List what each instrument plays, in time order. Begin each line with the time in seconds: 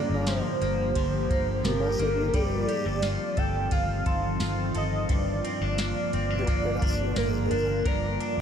Already playing: clean electric guitar G2 F3 A#3 D4, ambient pad D3 F3 G3 A#3 G4, soft synth lead D5
0.10 fingered electric bass G1
0.27 clean electric guitar F3, soft synth lead C5, snare, ride, tambourine
0.61 fingered electric bass G1, clean electric guitar A#3, ride
0.95 fingered electric bass G1, clean electric guitar F3, kick, ride
1.30 fingered electric bass G1, clean electric guitar A#3, kick, ride
1.65 fingered electric bass G1, clean electric guitar F3, soft synth lead A#4, snare, ride, tambourine
1.99 fingered electric bass G1, clean electric guitar A#3, ride
2.33 fingered electric bass G1, ambient pad D#3 F3 C4 F4, clean electric guitar G3, soft synth lead D5, kick, ride
2.68 clean electric guitar G4, ride
2.85 fingered electric bass G1, clean electric guitar A4
3.02 clean electric guitar F4, snare, ride, tambourine
3.37 fingered electric bass G1, clean electric guitar A4, soft synth lead G5, kick, ride
3.71 fingered electric bass G1, clean electric guitar F4, soft synth lead F5, kick, ride
4.06 fingered electric bass G1, clean electric guitar A4, celesta C6, kick, ride
4.40 fingered electric bass G1, clean electric guitar F4, snare, ride, tambourine
4.75 fingered electric bass G1, clean electric guitar A4, soft synth lead D#5, ride
5.09 fingered electric bass G1, clean electric guitar G2, ambient pad D3 F3 A#3, soft synth lead D5, kick, ride
5.45 clean electric guitar C4, ride
5.61 fingered electric bass G1, clean electric guitar D4
5.78 clean electric guitar A#3, soft synth lead D5, snare, ride, tambourine
6.13 fingered electric bass G1, clean electric guitar C4, ride
6.30 clean electric guitar D4
6.47 fingered electric bass G1, clean electric guitar A#3, kick, ride
6.82 fingered electric bass G1, clean electric guitar D4, kick, ride
7.16 fingered electric bass G1, clean electric guitar A#3, soft synth lead A#4, snare, ride, tambourine
7.51 fingered electric bass G1, clean electric guitar D4, ride
7.86 fingered electric bass G1, clean electric guitar G2 A#4, ambient pad D3 G3, soft synth lead D5, kick, ride
8.20 clean electric guitar D4, ride